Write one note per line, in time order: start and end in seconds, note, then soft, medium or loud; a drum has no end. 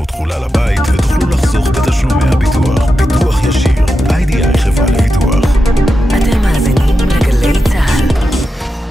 0.54 4.06 C3 medium
0.54 0.58 C4 medium
0.54 4.06 C4 medium
0.54 8.48 D4 medium
0.54 4.06 D#4 medium
0.54 8.48 G4 medium
0.54 kick loud
0.54 closed hi-hat medium
0.66 0.73 C2 medium
0.77 0.85 D2 loud
0.77 0.85 D4 medium
0.77 closed hi-hat medium
0.88 0.96 C2 medium
0.88 0.91 D#4 medium
0.88 closed hi-hat medium
0.99 1.04 G4 medium
0.99 kick loud
0.99 closed hi-hat medium
1.10 1.18 C2 medium
1.10 1.18 D#4 medium
1.10 closed hi-hat soft
1.21 1.29 C2 medium
1.21 1.24 C4 medium
1.21 closed hi-hat medium
1.32 1.40 C2 medium
1.32 closed hi-hat medium
1.43 1.51 D4 medium
1.43 kick loud
1.43 closed hi-hat medium
1.54 1.62 C2 medium
1.54 1.58 D#4 medium
1.54 closed hi-hat soft
1.65 1.73 C2 medium
1.65 1.71 G4 medium
1.65 closed hi-hat medium
1.77 1.85 C2 medium
1.77 1.85 D#4 medium
1.77 closed hi-hat soft
1.88 1.91 C4 medium
1.88 kick loud
1.88 closed hi-hat medium
1.99 2.07 C2 medium
1.99 closed hi-hat soft
2.10 2.18 C2 medium
2.10 2.18 D4 medium
2.10 closed hi-hat medium
2.21 2.29 C2 medium
2.21 2.24 D#4 medium
2.21 closed hi-hat medium
2.32 2.38 G4 medium
2.32 kick loud
2.32 closed hi-hat medium
2.43 2.51 C2 medium
2.43 2.51 D#4 medium
2.54 2.62 D2 loud
2.54 2.58 C4 medium
2.54 closed hi-hat medium
2.66 2.73 C2 medium
2.66 closed hi-hat soft
2.77 2.85 D4 medium
2.77 kick loud
2.77 closed hi-hat medium
2.88 2.96 C2 medium
2.88 2.91 D#4 medium
2.88 closed hi-hat soft
2.99 3.07 C2 loud
2.99 3.04 G4 medium
2.99 closed hi-hat medium
3.10 3.18 C2 medium
3.10 3.18 D#4 medium
3.10 closed hi-hat medium
3.21 3.24 C4 medium
3.21 kick loud
3.21 closed hi-hat medium
3.32 3.40 C2 medium
3.32 closed hi-hat soft
3.43 3.51 C2 loud
3.43 3.51 D4 medium
3.43 closed hi-hat medium
3.54 3.62 C2 medium
3.54 3.58 D#4 medium
3.54 closed hi-hat medium
3.66 3.71 G4 medium
3.66 kick loud
3.66 closed hi-hat medium
3.77 3.85 C2 medium
3.77 3.85 D#4 medium
3.77 closed hi-hat soft
3.88 3.96 C2 loud
3.88 3.91 C4 medium
3.88 closed hi-hat medium
3.99 4.07 C2 medium
3.99 closed hi-hat medium
4.10 7.62 A#3 medium
4.10 4.18 D4 medium
4.10 kick loud
4.10 closed hi-hat medium
4.21 4.29 G1 medium
4.21 4.24 G4 medium
4.32 4.40 G#1 loud
4.32 4.38 A#3 medium
4.32 closed hi-hat medium
4.43 4.51 G1 medium
4.43 4.52 G4 medium
4.43 closed hi-hat soft
4.54 4.58 A#3 medium
4.54 kick loud
4.54 closed hi-hat medium
4.66 4.73 G1 medium
4.66 closed hi-hat soft
4.77 4.85 G1 loud
4.77 4.85 D4 medium
4.77 closed hi-hat medium
4.88 4.96 G1 medium
4.88 4.91 G4 medium
4.88 closed hi-hat medium
4.99 5.04 A#3 medium
4.99 kick loud
4.99 closed hi-hat medium
5.10 5.18 G1 medium
5.10 5.18 G4 medium
5.10 closed hi-hat soft
5.21 5.29 G1 medium
5.21 5.24 A#3 medium
5.21 closed hi-hat medium
5.32 5.40 G1 medium
5.32 closed hi-hat soft
5.43 5.52 D4 medium
5.43 kick loud
5.43 closed hi-hat medium
5.54 5.62 G1 medium
5.54 5.58 G4 medium
5.54 closed hi-hat soft
5.66 5.73 G1 loud
5.66 5.71 A#3 medium
5.66 closed hi-hat medium
5.77 5.85 G1 medium
5.77 5.85 G4 medium
5.77 closed hi-hat soft
5.88 5.91 A#3 medium
5.88 kick loud
5.88 closed hi-hat medium
5.99 6.07 G1 medium
6.10 6.18 G#1 loud
6.10 6.18 D4 medium
6.10 closed hi-hat medium
6.21 6.29 G1 medium
6.21 6.24 G4 medium
6.21 closed hi-hat soft
6.32 6.38 A#3 medium
6.32 kick loud
6.32 closed hi-hat medium
6.43 6.51 G1 medium
6.43 6.52 G4 medium
6.43 closed hi-hat soft
6.54 6.62 G1 loud
6.54 6.58 A#3 medium
6.54 closed hi-hat medium
6.66 6.73 G1 medium
6.66 closed hi-hat soft
6.77 6.85 D4 medium
6.77 kick loud
6.77 closed hi-hat medium
6.88 6.96 G1 medium
6.88 6.91 G4 medium
6.88 closed hi-hat soft
6.99 7.07 G1 loud
6.99 7.04 A#3 medium
6.99 closed hi-hat medium
7.10 7.18 G1 medium
7.10 7.18 G4 medium
7.10 closed hi-hat soft
7.21 7.24 A#3 medium
7.21 kick loud
7.21 closed hi-hat medium
7.32 7.40 G1 medium
7.32 closed hi-hat soft
7.43 7.51 G1 loud
7.43 7.52 D4 medium
7.43 closed hi-hat medium
7.55 7.62 G1 medium
7.55 7.58 G4 medium
7.55 closed hi-hat soft
7.66 8.48 C3 medium
7.66 7.69 C4 medium
7.66 8.48 C4 medium
7.66 8.48 D#4 medium
7.66 kick loud
7.66 closed hi-hat medium
7.77 7.85 C2 medium
7.88 7.96 D2 loud
7.88 7.96 D4 medium
7.88 open hi-hat medium
7.99 8.07 C2 medium
7.99 8.04 G4 medium
7.99 closed hi-hat soft
8.10 8.15 G4 medium
8.10 kick loud
8.10 closed hi-hat medium
8.21 8.29 C2 medium
8.21 8.29 D#4 medium
8.21 closed hi-hat soft
8.32 8.40 C2 loud
8.32 8.36 C4 medium
8.32 open hi-hat loud
8.43 8.48 C2 medium
8.43 closed hi-hat medium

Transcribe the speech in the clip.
ותכולה לבית, ותוכלו לחסוך בתשלומי הביטוח. ביטוח ישיר, איי-די-איי חברה לביטוח. אתם מאזינים לגלי צה"ל.